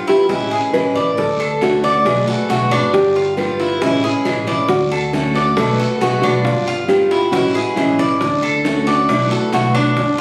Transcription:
Already playing: upright bass G1
0.07 steel-string acoustic guitar B3 F4, cuban tres E4, nylon-string guitar G4, high bongo, short guiro
0.29 upright bass A1, steel-string acoustic guitar E3 G#3 C#4 E4, cuban tres E4, nylon-string guitar G#4, high bongo, long guiro
0.51 steel-string acoustic guitar G#3 C#4 E4, cuban tres G#4, high bongo
0.73 upright bass A1, steel-string acoustic guitar E3 G#3 C#4 E4, nylon-string guitar B4, high bongo, short guiro, claves
0.95 upright bass A1, steel-string acoustic guitar G#3 C#4 E4, cuban tres D5, high bongo, short guiro
1.17 upright bass D2, nylon-string guitar A4, muted steel-string acoustic guitar stroke, high bongo, long guiro
1.40 cuban tres A4, claves
1.61 steel-string acoustic guitar D3 A3 C#4 F#4, nylon-string guitar F#4, high bongo, low bongo, short guiro
1.83 steel-string acoustic guitar A3 C#4 F#4, cuban tres D5, high bongo, short guiro
2.05 upright bass B1, steel-string acoustic guitar B2 D3 A3 B3 F#4, nylon-string guitar G#4, high bongo, long guiro, claves
2.28 steel-string acoustic guitar A3 B3 F#4, cuban tres A4, high bongo
2.49 upright bass B1, steel-string acoustic guitar B2 D3 A3 B3 F#4, cuban tres F#4, high bongo, short guiro
2.71 upright bass G#1, steel-string acoustic guitar A3 B3 F#4, cuban tres D4, high bongo, short guiro, claves
2.93 upright bass G1, nylon-string guitar G4, muted steel-string acoustic guitar stroke, high bongo, long guiro
3.16 cuban tres F4
3.37 steel-string acoustic guitar G3 B3 F4, nylon-string guitar B4, high bongo, low bongo, short guiro, claves
3.59 steel-string acoustic guitar B3 F4, cuban tres E4, high bongo, short guiro
3.81 upright bass A1, steel-string acoustic guitar E3 G#3 C#4 E4, cuban tres E4, nylon-string guitar G#4, high bongo, long guiro
4.04 steel-string acoustic guitar G#3 C#4 E4, cuban tres G#4, high bongo
4.25 upright bass A1, steel-string acoustic guitar E3 G#3 C#4 E4, high bongo, short guiro, claves
4.47 upright bass A1, steel-string acoustic guitar G#3 C#4 E4, cuban tres D5, high bongo, short guiro
4.69 upright bass D2, nylon-string guitar F#4, muted steel-string acoustic guitar stroke, high bongo, long guiro
4.92 cuban tres A4, claves
5.13 steel-string acoustic guitar D3 A3 C#4 F#4, high bongo, low bongo, short guiro
5.34 steel-string acoustic guitar A3 C#4 F#4, cuban tres D5, high bongo, short guiro
5.56 upright bass B1, steel-string acoustic guitar B2 D3 A3 B3 F#4, nylon-string guitar A4, high bongo, long guiro, claves
5.79 steel-string acoustic guitar A3 B3 F#4, cuban tres A4, high bongo
6.01 upright bass B1, steel-string acoustic guitar B2 D3 A3 B3 F#4, cuban tres F#4, nylon-string guitar G#4, high bongo, short guiro
6.22 upright bass B1, steel-string acoustic guitar A3 B3 F#4, cuban tres D4, nylon-string guitar F#4, short guiro, claves
6.45 upright bass G1, nylon-string guitar F4, muted steel-string acoustic guitar stroke, high bongo, long guiro
6.67 cuban tres F4
6.88 steel-string acoustic guitar G3 B3 F4, nylon-string guitar G4, high bongo, low bongo, short guiro, claves
7.11 steel-string acoustic guitar B3 F4, cuban tres E4, high bongo, short guiro
7.32 upright bass A1, steel-string acoustic guitar E3 G#3 C#4 E4, cuban tres E4, nylon-string guitar F#4, high bongo, long guiro
7.55 steel-string acoustic guitar G#3 C#4 E4, cuban tres G#4, high bongo
7.76 upright bass A1, steel-string acoustic guitar E3 G#3 C#4 E4, nylon-string guitar E4, high bongo, short guiro, claves
7.99 upright bass A1, steel-string acoustic guitar G#3 C#4 E4, cuban tres D5, high bongo, short guiro
8.20 upright bass D2, nylon-string guitar D4, muted steel-string acoustic guitar stroke, high bongo, long guiro
8.43 cuban tres A4, claves
8.65 steel-string acoustic guitar D3 A3 C#4 F#4, high bongo, low bongo, short guiro
8.87 steel-string acoustic guitar A3 C#4 F#4, cuban tres D5, high bongo, short guiro
9.09 upright bass B1, steel-string acoustic guitar B2 D3 A3 B3 F#4, nylon-string guitar E4, high bongo, long guiro, claves
9.31 steel-string acoustic guitar A3 B3 F#4, cuban tres A4, high bongo
9.52 upright bass B1, steel-string acoustic guitar B2 D3 A3 B3 F#4, cuban tres F#4, high bongo, short guiro
9.74 upright bass B1, steel-string acoustic guitar A3 B3 F#4, cuban tres D4, high bongo, short guiro, claves
9.96 upright bass G1, nylon-string guitar D4, muted steel-string acoustic guitar stroke, high bongo, long guiro

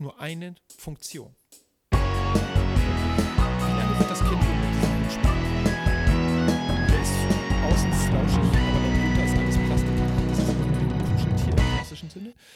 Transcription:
0.29 closed hi-hat
0.70 closed hi-hat
1.11 closed hi-hat
1.52 closed hi-hat
1.92 picked electric bass F#1, overdriven electric guitar F#2 C#3 F#3 A#3 C#4 F#4, tonewheel organ A#3 C#4 F#4 A#4, lead electric guitar C#5, kick, closed hi-hat
2.14 closed hi-hat
2.35 lead electric guitar F#5, snare, closed hi-hat, tambourine
2.55 picked electric bass F#1, lead electric guitar E5, kick, closed hi-hat
2.75 picked electric bass E1, overdriven electric guitar E2 B2 E3 G#3 B3 G#4, tonewheel organ B3 E4 G#4 B4, kick, closed hi-hat
2.97 closed hi-hat
3.18 snare, closed hi-hat, tambourine
3.37 picked electric bass B1, overdriven electric guitar B2 F#3 B3 D#4, tonewheel organ B3 D#4 F#4 B4, lead electric guitar D#5, kick, closed hi-hat
3.41 overdriven electric guitar F#4
3.59 lead electric guitar D#5, closed hi-hat
3.80 closed hi-hat
4.00 snare, closed hi-hat, tambourine
4.21 picked electric bass A#1, kick, closed hi-hat
4.40 picked electric bass A1, overdriven electric guitar A2 E3 A3 C#4, tonewheel organ C#4 E4 A4 C#5, kick, closed hi-hat
4.44 overdriven electric guitar E4
4.63 closed hi-hat
4.83 snare, closed hi-hat, tambourine
5.04 closed hi-hat
5.22 picked electric bass E1, overdriven electric guitar E2 B2 E3 G#3 B3 E4, tonewheel organ B3 E4 G#4 B4, kick, closed hi-hat
5.27 lead electric guitar E5
5.45 closed hi-hat
5.66 lead electric guitar G#5, snare, closed hi-hat, tambourine
5.86 picked electric bass E1, kick, closed hi-hat
6.07 picked electric bass E2, lead electric guitar E5, kick, closed hi-hat
6.28 closed hi-hat
6.38 lead electric guitar F#5
6.48 lead electric guitar G#5, snare, closed hi-hat, tambourine
6.69 picked electric bass F1, closed hi-hat
6.77 lead electric guitar G#5
6.87 picked electric bass F#1, overdriven electric guitar F#2 C#3 F#3 A#3 C#4, tonewheel organ A#3 C#4 F#4 A#4, lead electric guitar A#5, kick, closed hi-hat
6.91 overdriven electric guitar F#4
7.09 closed hi-hat
7.30 snare, closed hi-hat, tambourine
7.50 picked electric bass F#1, kick, closed hi-hat
7.71 picked electric bass F#1, kick, snare
7.92 picked electric bass F#1, high tom
8.01 high tom
8.12 picked electric bass G#1, mid tom
8.32 picked electric bass A#1, floor tom
8.43 floor tom
8.52 picked electric bass B1, overdriven electric guitar B2 D#3 F#3 B3 D#4 B4, tonewheel organ B3 D#4 F#4 B4, lead electric guitar B5, kick, crash
8.74 kick, crash
8.85 crash
8.95 kick, crash
9.05 crash
9.15 kick, crash
9.25 crash
9.36 kick, crash
9.46 crash
9.56 kick, crash
9.67 crash
9.77 kick, crash
9.88 crash
9.98 kick, crash
10.08 crash
10.18 kick, crash
10.28 crash
10.38 snare
10.48 snare
10.59 high tom
10.69 high tom
10.80 high tom
10.90 mid tom
11.00 mid tom
11.10 mid tom
11.21 mid tom
11.31 mid tom
11.41 floor tom
11.52 floor tom
11.57 picked electric bass B1, overdriven electric guitar B2 D#3 F#3 B3 D#4, tonewheel organ B3 D#4 F#4 B4, lead electric guitar B5, kick, snare, crash
11.61 overdriven electric guitar B4

